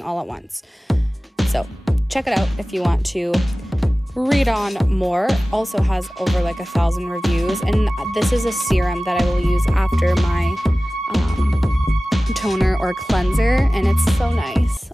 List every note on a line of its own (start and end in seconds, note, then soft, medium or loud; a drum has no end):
0.90 14.77 C#6 medium
0.90 kick loud
0.90 shaker medium
1.14 shaker medium
1.38 kick loud
1.38 snare loud
1.38 shaker medium
1.62 shaker medium
1.87 kick loud
1.87 shaker medium
2.11 snare soft
2.11 shaker medium
2.26 snare soft
2.36 kick loud
2.36 snare loud
2.36 shaker medium
2.61 shaker medium
2.75 snare medium
2.85 kick loud
2.85 shaker medium
3.10 shaker medium
3.33 kick loud
3.33 snare loud
3.33 shaker medium
3.48 closed hi-hat soft
3.58 shaker medium
3.72 kick medium
3.83 kick loud
3.83 shaker medium
4.07 shaker medium
4.30 kick loud
4.30 snare loud
4.30 shaker medium
4.45 closed hi-hat soft
4.56 open hi-hat medium
4.71 closed hi-hat soft
4.80 kick loud
4.80 shaker medium
5.04 shaker medium
5.28 kick loud
5.28 snare loud
5.28 shaker medium
5.53 shaker medium
5.77 kick loud
5.77 shaker medium
6.02 snare soft
6.02 shaker medium
6.16 snare medium
6.26 kick loud
6.26 snare loud
6.26 shaker medium
6.51 shaker medium
6.65 snare medium
6.75 kick loud
6.75 shaker medium
7.00 shaker medium
7.24 kick loud
7.24 snare loud
7.24 shaker medium
7.38 closed hi-hat soft
7.48 snare medium
7.48 shaker medium
7.62 kick medium
7.73 kick loud
7.73 shaker medium
7.97 shaker medium
8.21 kick loud
8.21 snare loud
8.21 shaker medium
8.36 closed hi-hat soft
8.46 snare loud
8.46 shaker medium
8.60 closed hi-hat soft
8.70 8.81 F#1 medium
8.70 kick loud
8.70 shaker medium
8.95 shaker medium
9.19 9.39 F#1 medium
9.19 kick loud
9.19 snare loud
9.19 shaker medium
9.43 9.88 G#1 medium
9.43 shaker medium
9.68 kick loud
9.68 shaker medium
9.92 10.50 D#2 medium
9.92 snare soft
9.92 shaker medium
10.06 snare medium
10.16 kick loud
10.16 snare loud
10.16 shaker medium
10.41 shaker medium
10.56 snare medium
10.65 10.76 D#2 loud
10.65 kick loud
10.65 shaker medium
10.90 shaker medium
11.14 11.34 D#2 medium
11.14 kick loud
11.14 snare loud
11.14 shaker medium
11.28 closed hi-hat soft
11.38 11.84 C#2 loud
11.38 shaker medium
11.53 kick medium
11.63 kick loud
11.63 shaker medium
11.87 11.98 G#1 medium
11.87 shaker medium
12.11 kick loud
12.11 snare loud
12.11 shaker medium
12.26 closed hi-hat soft
12.36 open hi-hat medium
12.51 closed hi-hat soft
12.61 12.71 F#1 medium
12.61 kick loud
12.61 shaker medium
12.85 shaker medium
13.09 13.29 F#1 medium
13.09 kick loud
13.09 snare loud
13.09 shaker medium
13.34 13.79 G#1 loud
13.34 shaker medium
13.58 kick loud
13.58 shaker medium
13.82 14.40 D#2 medium
13.82 snare soft
13.82 shaker medium
13.96 snare medium
14.07 kick loud
14.07 snare loud
14.07 shaker medium
14.31 shaker medium
14.45 snare medium
14.56 14.66 D#2 medium
14.56 kick loud
14.56 shaker medium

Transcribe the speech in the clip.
all at once. So, check it out if you want to read on more. Also has over like a thousand reviews, and this is a serum that I will use after my um, toner or cleanser, and it's so nice.